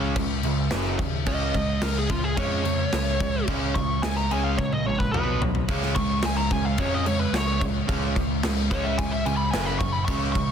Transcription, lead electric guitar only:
1.28 1.81 D#5 loud
1.83 1.96 A#4 medium
1.98 2.10 G#4 medium
2.10 2.24 F4 medium
2.24 2.37 G#4 medium
2.37 3.45 C#5 loud
3.75 4.02 C#6 loud
4.02 4.16 G#5 loud
4.16 4.30 A#5 medium
4.31 4.44 G#5 medium
4.44 4.58 F5 medium
4.57 4.73 C#5 loud
4.73 4.86 D#5 medium
4.86 5.00 C#5 medium
4.99 5.11 B4 medium
5.12 5.40 B4 loud
5.95 6.23 C#6 loud
6.26 6.38 G#5 medium
6.37 6.51 A#5 medium
6.52 6.65 G#5 medium
6.66 6.79 F5 loud
6.80 6.94 C#5 medium
6.94 7.07 D#5 medium
7.07 7.20 C#5 medium
7.20 7.36 B4 medium
7.36 7.62 C#5 loud
8.72 8.85 C#5 loud
8.84 8.98 E5 loud
8.98 9.12 G#5 medium
9.11 9.25 E5 loud
9.25 9.37 G#5 medium
9.37 9.51 B5 loud
9.51 9.66 G#5 loud
9.66 9.78 B5 loud
9.79 9.92 C#6 loud
9.92 10.05 B5 medium
10.05 10.20 C#6 medium
10.32 10.52 C#6 medium

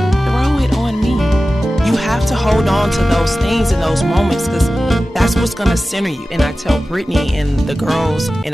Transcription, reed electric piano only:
0.00 0.13 E3 medium
0.00 0.13 A3 medium
0.00 0.13 D4 medium
0.00 0.13 G4 medium
1.02 1.30 E3 medium
1.02 1.31 A3 medium
1.02 1.31 D4 medium
1.02 1.31 G4 medium
1.32 1.60 E3 medium
1.32 1.60 A3 medium
1.32 1.61 D4 medium
1.32 1.60 G4 medium
1.63 2.47 E3 medium
1.63 2.47 A3 medium
1.63 2.47 D4 medium
1.63 2.47 A4 medium
2.51 3.64 D#3 medium
2.51 3.64 G#3 medium
2.51 3.64 C#4 medium
2.51 3.65 F4 medium
4.00 4.57 D#3 medium
4.00 4.57 G#3 medium
4.00 4.57 C#4 medium
4.00 4.57 F4 medium
4.60 4.90 D3 medium
4.60 4.90 G3 medium
4.60 4.90 C4 medium
4.60 4.90 E4 medium
4.90 5.00 F3 medium
4.90 5.00 A3 medium
4.90 5.00 A#3 medium
5.20 5.30 F3 medium
5.20 5.30 A3 medium
5.20 5.30 A#3 medium
5.36 5.44 F3 medium
5.36 5.45 A3 medium
5.36 5.44 A#3 medium
5.65 5.74 F3 medium
5.65 5.74 A3 loud
5.65 5.74 A#3 medium
6.39 6.49 A3 medium
6.39 6.49 C4 medium
6.39 6.49 D4 medium
6.69 6.79 A3 medium
6.69 6.79 C4 medium
6.69 6.79 D4 medium
7.14 7.23 A3 medium
7.14 7.23 C4 medium
7.14 7.23 D4 medium
7.57 8.14 B2 medium
7.57 8.14 E3 medium
7.57 8.15 A3 medium
7.57 8.15 D4 loud
8.17 8.43 B2 medium
8.17 8.43 E3 medium
8.17 8.43 A3 medium
8.17 8.43 B3 medium

